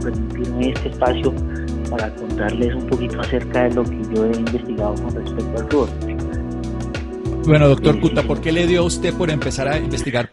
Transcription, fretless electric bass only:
0.00 1.00 B1 medium
1.07 1.93 D2 medium
2.30 4.71 B1 medium
4.78 5.08 B1 medium
5.70 6.26 D2 medium
6.32 6.88 B1 medium
7.25 9.66 B1 medium
9.73 10.04 B1 medium

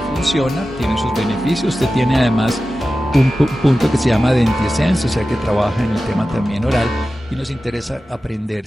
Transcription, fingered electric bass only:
0.00 0.14 G1 loud
0.15 0.78 F#1 loud
0.81 1.13 D1 medium
1.14 1.77 F#1 loud
1.81 2.12 A1 medium
2.15 2.77 F#1 medium
2.80 3.12 D1 loud
3.14 3.76 F#1 medium
3.80 4.11 D1 medium
4.13 4.44 D#1 medium
4.46 6.59 D1 medium
6.71 6.99 D1 loud

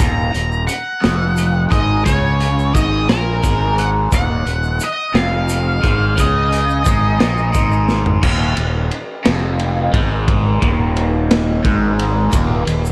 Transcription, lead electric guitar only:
0.00 0.64 A#5 loud
0.67 1.74 F#5 loud
1.71 2.04 D#5 medium
2.05 2.74 C#5 medium
2.75 3.07 D#5 medium
3.09 3.74 A#4 medium
3.79 3.88 F#5 medium
4.15 4.84 F#5 loud
4.84 5.18 D#5 medium
5.16 6.21 F5 medium
6.20 7.86 D#5 medium

